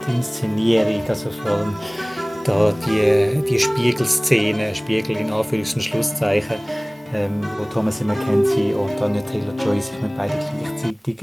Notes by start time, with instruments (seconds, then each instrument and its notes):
Already playing: steel-string acoustic guitar D3 D4 F#4
0.01 sitar F#4
0.07 steel-string acoustic guitar A3, sitar E4
0.23 steel-string acoustic guitar D4
0.42 steel-string acoustic guitar D3
0.59 steel-string acoustic guitar A3
0.77 sitar D4, steel-string acoustic guitar F#4
0.95 steel-string acoustic guitar D4
1.13 steel-string acoustic guitar A3
1.30 steel-string acoustic guitar D4
1.38 sitar F#4
1.45 steel-string acoustic guitar E2, sitar E4
1.64 steel-string acoustic guitar G3
1.83 steel-string acoustic guitar F#4
1.98 steel-string acoustic guitar B3, sitar F#4
2.16 steel-string acoustic guitar G3, sitar E4
2.34 steel-string acoustic guitar B3
2.53 steel-string acoustic guitar E2
2.71 steel-string acoustic guitar G3
2.82 sitar A4
2.87 sitar G4
3.07 steel-string acoustic guitar B3
3.25 steel-string acoustic guitar G3
3.42 steel-string acoustic guitar B3
3.62 steel-string acoustic guitar D3, sitar A4
3.80 steel-string acoustic guitar A3
3.98 steel-string acoustic guitar F#4, sitar F#4
4.16 steel-string acoustic guitar D4
4.35 steel-string acoustic guitar A3, sitar E4
4.43 sitar D4
4.53 steel-string acoustic guitar D4, sitar E4
4.74 steel-string acoustic guitar D3
4.93 steel-string acoustic guitar A3
5.12 sitar D4, steel-string acoustic guitar F#4
5.32 steel-string acoustic guitar D4
5.52 steel-string acoustic guitar A3
5.72 steel-string acoustic guitar D4
5.91 steel-string acoustic guitar D3, sitar D4
6.11 steel-string acoustic guitar A3
6.30 steel-string acoustic guitar E4
6.49 steel-string acoustic guitar D4, sitar E4
6.68 steel-string acoustic guitar A3, sitar D4
6.88 steel-string acoustic guitar D4
7.06 steel-string acoustic guitar D3
7.25 steel-string acoustic guitar A3
7.42 steel-string acoustic guitar E4, sitar F#4
7.62 steel-string acoustic guitar D4
7.80 steel-string acoustic guitar A3
7.97 steel-string acoustic guitar D4
8.08 sitar A4
8.14 steel-string acoustic guitar C3, sitar G4
8.34 steel-string acoustic guitar G3
8.44 sitar F#4
8.50 sitar E4, steel-string acoustic guitar E4
8.70 steel-string acoustic guitar C4
8.87 steel-string acoustic guitar G3, sitar D4
9.06 steel-string acoustic guitar C4
9.25 steel-string acoustic guitar C3
9.40 steel-string acoustic guitar G3
9.58 sitar C4, steel-string acoustic guitar E4
9.77 steel-string acoustic guitar C4
9.92 steel-string acoustic guitar G3
10.09 steel-string acoustic guitar C4
10.27 steel-string acoustic guitar D3, sitar D4
10.46 steel-string acoustic guitar A3
10.64 steel-string acoustic guitar E4
10.82 steel-string acoustic guitar D4, sitar E4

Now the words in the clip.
die Inszenierung, also vor allem da die, die Spiegelszene, Spiegel in Anführungs- und Schlusszeichen, ähm, wo Thomas McKenzie und Tanya Taylor-Joy sich mit beiden gleichzeitig